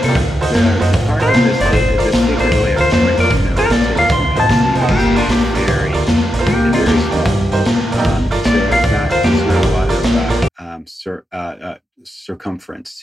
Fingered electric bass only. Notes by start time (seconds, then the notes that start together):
0.04 C3
0.15 D2
0.55 F#2
0.82 F#2
0.94 A2
1.21 A2
1.34 C3
1.60 F#1
1.73 G1
2.14 A#1
2.39 A#1
2.52 D2
2.79 D2
2.93 F2
3.18 F2
3.30 G1
3.70 A#1
3.97 D#2
4.09 D2
4.37 A2
4.50 C3
4.75 C3
4.89 G1
5.28 A#1
5.55 A#1
5.68 D2
5.95 D2
6.08 F2
6.33 A#1
6.47 C2
6.86 D#2
7.14 D#2
7.26 G2
7.53 G2
7.66 A#2
7.94 A#2
8.05 G1
8.45 A#1
8.71 A#1
8.84 D2
9.11 D2
9.24 F2
9.49 F2
9.63 G1
10.03 A#1
10.29 A#1
10.42 D2